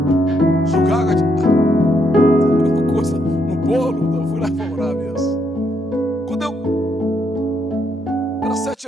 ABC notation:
X:1
M:3/4
L:1/8
Q:1/4=84
K:Emix
V:1 name="Felt piano"
z E F F [G,B,E]2 | [B,EG]4 z2 | z B c2 B2 | [EA]4 z2 |]
V:2 name="Felt piano" clef=bass
F,, E, F,, E, F,, E, | F,, E, F,, E, F,, E, | F,, A, C A, C A, | F,, A, C [A,e] [Cf] [A,a] |]